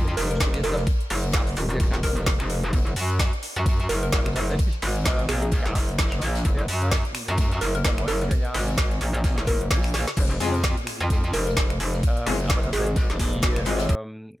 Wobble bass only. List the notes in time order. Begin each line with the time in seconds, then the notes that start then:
Already playing: F2
0.17 F1
0.40 F1
0.64 F1
1.10 F#1
1.57 D#1
2.03 F1
2.40 F1
2.73 F#1
2.96 F#2
3.56 F#2
3.89 F#1
4.12 F#1
4.36 F#1
4.82 G#1
5.29 A#1
5.65 F#1
5.75 F#1
5.98 F#1
6.22 A#1
6.45 F#1
6.68 F#2
7.28 F#2
7.61 F#1
7.85 F#1
8.08 F#1
8.54 G#1
9.01 A#1
9.38 F#1
9.47 F#1
9.71 A#1
10.17 F1
10.40 F2
11.00 F2
11.33 F1
11.57 F1
11.80 F1
12.26 F#1
12.73 G#1
13.10 F1
13.19 F1
13.43 F1
13.66 G#1
13.89 F1